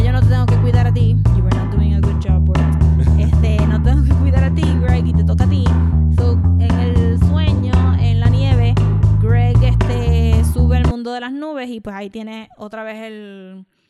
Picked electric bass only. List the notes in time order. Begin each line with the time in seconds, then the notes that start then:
Already playing: G#1
0.22 G#1
0.48 G#1
0.74 G#1
1.00 G#1
1.26 A#1
1.51 G#1
1.77 D#2
2.29 D#2
2.55 D#2
2.81 D#2
3.07 D#2
3.33 D#2
3.59 D#2
3.85 C#2
4.11 E2
4.37 E2
4.62 E2
4.88 E2
5.14 E2
5.40 F#2
5.66 E2
5.93 D#2
6.18 F2
6.44 F2
6.70 F2
6.96 F2
7.22 F2
7.47 G2
7.74 F2
8.00 G1
8.25 G#1
8.52 G#1
8.77 G#1
9.03 G#1
9.29 G#1
9.55 A#1
9.81 G#1
10.07 D#2
10.58 D#2
10.84 D#2